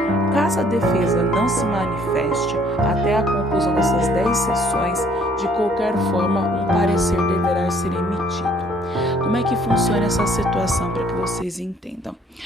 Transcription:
0.00 0.78 C2 medium
0.00 0.84 D4 soft
0.00 0.84 E4 soft
0.00 0.59 D5 soft
0.00 0.34 A#5 medium
0.00 0.78 D6 soft
0.00 0.80 E6 soft
0.00 0.82 A#6 soft
0.00 0.83 C7 soft
0.08 0.47 G2 soft
0.34 0.73 A#5 soft
0.59 0.83 D5 soft
0.82 2.74 A#1 medium
0.82 1.22 C#5 soft
1.07 1.47 G#4 soft
1.33 1.72 C6 medium
1.57 1.96 C#4 soft
1.57 1.96 C#5 soft
1.81 2.20 C6 soft
2.07 2.45 G#4 soft
2.31 2.69 C#4 soft
2.31 2.69 C6 soft
2.55 2.78 C#5 soft
2.78 3.73 C#2 medium
2.78 3.17 F5 soft
3.03 3.42 G#4 soft
3.27 3.66 D#6 medium
3.51 3.76 D#4 soft
3.51 3.76 F5 soft
3.77 6.64 C2 medium
3.77 4.16 F5 soft
4.01 4.40 A#4 soft
4.26 4.64 D6 medium
4.50 4.88 F5 soft
4.73 5.12 D6 soft
4.98 5.36 A#4 soft
5.21 5.60 D6 soft
5.45 5.84 F5 soft
5.70 6.09 A#4 soft
5.94 6.33 G2 soft
6.19 6.58 D6 medium
6.43 6.68 F5 soft
6.69 9.65 F2 medium
6.69 7.08 G5 soft
6.95 7.33 A4 soft
7.18 7.58 D6 medium
7.44 7.83 G5 soft
7.69 8.08 D6 soft
7.95 8.34 A4 soft
8.20 8.59 D6 soft
8.45 8.84 G5 soft
8.70 9.09 A4 soft
8.95 9.34 C3 soft
9.21 9.60 D6 soft
9.45 9.69 G5 soft
9.70 11.42 A#1 medium
9.70 10.09 G5 medium
9.94 10.34 A#4 soft
10.19 10.60 C#6 medium
10.45 10.86 G5 soft
10.71 11.12 C#6 soft
10.96 11.38 A#4 soft
11.23 11.42 C#6 soft

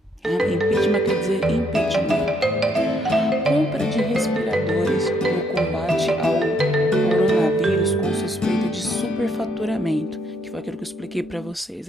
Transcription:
0.25 0.42 A4 medium
0.40 0.67 G2 soft
0.40 0.59 B4 medium
0.61 0.68 A4 medium
0.73 0.91 B3 medium
0.73 0.92 D4 soft
0.73 0.93 G4 medium
0.73 0.93 B4 soft
0.77 0.94 G4 medium
0.94 1.09 B4 medium
1.07 1.26 B3 medium
1.07 1.26 D4 soft
1.07 1.26 G4 soft
1.07 1.26 B4 medium
1.07 1.45 B4 medium
1.42 1.68 E2 soft
1.42 1.78 D5 medium
1.75 1.93 B3 soft
1.75 1.94 D4 medium
1.75 1.94 E4 medium
1.75 1.94 G#4 medium
1.75 1.94 E5 medium
1.94 2.11 D5 medium
2.09 2.27 B3 medium
2.09 2.27 D4 soft
2.09 2.28 E4 medium
2.09 2.27 G#4 medium
2.09 2.28 E5 medium
2.28 2.45 D5 medium
2.42 2.69 A2 soft
2.42 2.61 C5 loud
2.62 2.79 D5 medium
2.75 2.94 A3 medium
2.75 2.94 C4 soft
2.75 2.95 E4 medium
2.75 2.95 A4 medium
2.75 3.08 E5 medium
3.05 3.11 F#5 medium
3.10 3.29 A3 medium
3.10 3.29 C4 soft
3.10 3.28 E4 soft
3.10 3.29 A4 soft
3.10 3.29 E5 medium
3.32 3.46 C5 medium
3.45 3.71 D3 soft
3.45 3.95 D5 medium
3.79 3.98 A3 medium
3.79 3.99 D4 medium
3.79 3.99 F#4 soft
3.79 3.99 A4 medium
3.99 4.17 B4 medium
4.14 4.34 A3 soft
4.14 4.34 D4 soft
4.14 4.34 F#4 soft
4.14 4.35 A4 medium
4.14 4.35 C5 medium
4.36 4.54 A4 medium
4.51 4.78 G2 soft
4.51 4.61 B4 medium
4.69 4.86 A4 medium
4.85 5.04 B3 soft
4.85 5.04 D4 soft
4.85 5.04 G4 soft
4.85 5.06 G4 medium
4.85 5.05 A4 medium
5.07 5.23 B4 medium
5.21 5.39 B3 medium
5.21 5.40 D4 medium
5.21 5.40 G4 soft
5.21 5.40 A4 medium
5.25 5.59 B4 medium
5.55 5.82 E2 soft
5.55 5.92 D5 medium
5.89 6.08 B3 soft
5.89 6.08 D4 soft
5.89 6.08 E4 soft
5.89 6.09 G4 medium
5.89 6.08 E5 medium
6.08 6.24 D5 medium
6.23 6.42 B3 medium
6.23 6.42 D4 soft
6.23 6.42 E4 soft
6.23 6.42 G4 medium
6.23 6.43 E5 medium
6.42 6.59 A4 medium
6.59 6.85 D3 medium
6.59 6.78 B4 medium
6.74 6.93 A4 medium
6.92 7.10 A3 medium
6.92 7.10 D4 soft
6.92 7.11 E4 soft
6.92 7.11 F#4 medium
7.11 7.28 A4 medium
7.28 7.47 A3 medium
7.28 7.47 D4 medium
7.28 7.47 E4 medium
7.28 7.47 F#4 medium
7.28 7.67 A4 medium
7.64 7.94 G2 soft
7.64 8.40 G4 medium
8.03 8.24 A3 medium
8.03 8.24 B3 soft
8.03 8.24 D4 soft
8.03 8.24 G4 medium
8.42 8.65 A3 medium
8.42 8.66 B3 medium
8.42 8.66 D4 medium
8.42 8.66 G4 medium
8.85 11.53 A3 soft
8.85 11.53 B3 soft
8.89 11.53 D4 medium
8.89 11.53 G4 medium

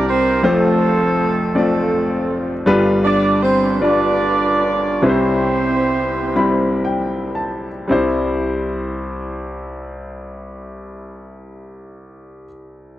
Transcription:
0.00 0.40 C2 medium
0.00 0.40 C3 medium
0.00 0.28 G3 medium
0.00 0.29 C4 medium
0.00 0.29 E4 medium
0.00 0.40 G4 medium
0.00 0.29 A#4 medium
0.00 0.40 A#4 medium
0.07 0.41 C4 medium
0.07 0.41 C5 medium
0.43 2.63 F1 medium
0.43 2.63 F2 medium
0.43 1.40 A3 medium
0.43 1.55 A3 medium
0.43 1.40 C4 medium
0.43 1.52 C4 medium
0.43 1.40 F4 medium
0.43 1.52 F4 medium
0.43 1.55 A4 medium
0.43 1.41 C5 medium
1.55 2.52 A3 medium
1.55 2.36 A3 medium
1.55 2.52 C4 medium
1.55 2.64 C4 soft
1.55 2.52 F4 soft
1.55 2.63 F4 soft
1.55 2.36 A4 medium
1.55 2.52 D5 medium
2.66 4.97 G1 medium
2.66 4.97 G2 medium
2.66 3.65 G3 medium
2.66 3.65 D4 medium
2.66 3.65 F4 medium
2.66 3.66 B4 medium
3.05 3.40 D4 medium
3.05 3.40 D5 medium
3.42 3.78 C4 medium
3.42 3.78 C5 medium
3.80 4.85 G3 medium
3.80 4.85 D4 medium
3.80 5.02 D4 medium
3.80 4.85 F4 medium
3.80 4.98 F4 medium
3.80 4.98 B4 medium
3.80 4.85 D5 medium
3.80 5.02 D5 medium
5.02 7.86 C2 medium
5.02 7.86 C3 medium
5.02 6.16 G3 medium
5.02 6.17 C4 medium
5.02 6.84 C4 medium
5.02 6.80 E4 medium
5.02 6.17 E4 medium
5.02 6.80 G4 medium
5.02 5.09 B4 medium
5.02 6.84 C5 medium
5.09 6.20 C5 medium
6.36 7.68 G3 medium
6.36 7.68 C4 medium
6.36 7.68 E4 medium
6.36 7.68 B5 medium
6.85 7.32 G5 medium
7.35 7.86 A5 medium
7.88 12.46 C2 medium
7.88 12.43 G3 medium
7.88 12.44 C4 medium
7.88 12.46 E4 medium
7.92 12.47 C5 medium

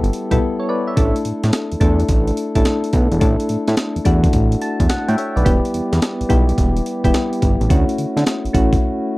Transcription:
0.00 0.11 G1 medium
0.00 0.31 G3 medium
0.00 0.32 B3 medium
0.00 0.32 E4 medium
0.00 0.99 G4 loud
0.00 0.21 A4 medium
0.04 closed hi-hat medium
0.13 closed hi-hat medium
0.31 0.39 B1 medium
0.31 0.91 G3 medium
0.31 0.92 B3 medium
0.31 0.92 E4 medium
0.31 0.41 A4 medium
0.31 kick medium
0.31 closed hi-hat medium
0.60 0.69 A4 medium
0.60 0.69 C#5 medium
0.69 0.87 B4 medium
0.69 0.87 D5 medium
0.87 1.14 C#5 medium
0.87 1.14 E5 medium
0.96 1.12 A1 loud
0.96 1.74 A3 medium
0.96 1.75 D4 medium
0.96 1.75 E4 medium
0.96 1.75 A4 medium
0.96 kick loud
0.96 closed hi-hat medium
1.16 closed hi-hat medium
1.25 1.33 A2 soft
1.25 closed hi-hat medium
1.43 1.51 A2 medium
1.43 snare medium
1.43 closed hi-hat medium
1.53 snare loud
1.53 closed hi-hat medium
1.72 1.76 E2 soft
1.72 closed hi-hat soft
1.80 2.04 E2 loud
1.80 2.45 A3 medium
1.80 2.45 D4 medium
1.80 2.45 E4 medium
1.80 2.45 A4 medium
1.80 kick medium
1.80 closed hi-hat medium
2.00 closed hi-hat medium
2.08 2.32 A1 medium
2.08 kick medium
2.08 closed hi-hat medium
2.27 closed hi-hat soft
2.37 closed hi-hat medium
2.55 2.63 A1 medium
2.55 3.16 A3 medium
2.55 3.16 D4 medium
2.55 3.16 E4 medium
2.55 3.16 A4 loud
2.55 kick medium
2.55 closed hi-hat medium
2.65 snare loud
2.65 closed hi-hat medium
2.84 closed hi-hat medium
2.93 3.08 B1 loud
2.93 kick medium
2.93 closed hi-hat medium
3.12 3.19 E1 loud
3.12 closed hi-hat soft
3.20 3.36 A1 loud
3.20 3.99 A3 medium
3.20 3.99 D4 medium
3.20 3.99 E4 medium
3.20 3.99 A4 medium
3.20 kick loud
3.20 closed hi-hat medium
3.40 closed hi-hat medium
3.49 3.57 A2 soft
3.49 closed hi-hat medium
3.68 3.76 A2 loud
3.68 snare medium
3.68 closed hi-hat soft
3.77 snare loud
3.77 closed hi-hat medium
3.96 4.00 E2 medium
3.96 closed hi-hat soft
4.05 4.28 E2 loud
4.05 4.69 A3 medium
4.05 4.69 D4 medium
4.05 4.70 E4 medium
4.05 4.70 F#4 medium
4.05 kick medium
4.05 closed hi-hat medium
4.24 kick loud
4.24 closed hi-hat medium
4.33 4.56 A1 medium
4.33 kick medium
4.33 closed hi-hat medium
4.52 closed hi-hat medium
4.62 4.88 A5 medium
4.62 closed hi-hat medium
4.80 4.88 E2 medium
4.80 kick medium
4.80 closed hi-hat medium
4.89 5.15 F#5 medium
4.89 snare loud
4.89 closed hi-hat medium
5.08 5.16 A2 loud
5.08 5.16 E5 medium
5.08 5.17 G5 medium
5.08 closed hi-hat medium
5.18 5.36 C#5 medium
5.18 5.44 E5 medium
5.18 closed hi-hat medium
5.36 5.44 B1 loud
5.36 5.63 B4 medium
5.36 5.63 D5 medium
5.36 closed hi-hat soft
5.45 5.61 E1 loud
5.45 6.23 G3 medium
5.45 6.23 B3 medium
5.45 6.23 E4 medium
5.45 6.24 G4 medium
5.45 kick loud
5.45 closed hi-hat medium
5.65 closed hi-hat medium
5.74 5.82 E2 soft
5.74 closed hi-hat medium
5.93 6.00 E2 loud
5.93 snare medium
5.93 closed hi-hat medium
6.02 snare loud
6.02 closed hi-hat medium
6.21 6.24 B1 medium
6.21 closed hi-hat soft
6.29 6.53 B1 loud
6.29 6.93 G3 medium
6.29 6.93 B3 medium
6.29 6.94 E4 medium
6.29 6.94 G4 medium
6.29 kick medium
6.29 closed hi-hat medium
6.49 closed hi-hat medium
6.58 6.81 E1 loud
6.58 kick medium
6.58 closed hi-hat medium
6.77 closed hi-hat medium
6.86 closed hi-hat medium
7.04 7.12 E1 medium
7.04 7.64 G3 medium
7.04 7.65 B3 medium
7.04 7.65 E4 medium
7.04 7.65 G4 medium
7.04 kick medium
7.04 closed hi-hat medium
7.14 snare loud
7.14 closed hi-hat medium
7.33 closed hi-hat medium
7.42 7.57 G1 medium
7.42 kick medium
7.42 closed hi-hat medium
7.61 7.68 A1 medium
7.61 closed hi-hat soft
7.69 7.85 D2 loud
7.69 8.47 A3 medium
7.69 8.48 C#4 medium
7.69 8.48 E4 medium
7.69 8.48 F#4 medium
7.69 kick loud
7.69 closed hi-hat medium
7.89 closed hi-hat medium
7.98 8.06 D3 soft
7.98 closed hi-hat medium
8.17 8.24 D3 medium
8.17 snare medium
8.17 closed hi-hat medium
8.26 snare loud
8.26 closed hi-hat medium
8.45 8.48 A1 medium
8.45 closed hi-hat soft
8.53 8.77 A1 loud
8.53 9.18 A3 medium
8.53 9.18 C#4 medium
8.53 9.18 E4 medium
8.53 9.18 F#4 loud
8.53 kick medium
8.53 closed hi-hat medium
8.73 kick medium
8.73 closed hi-hat soft

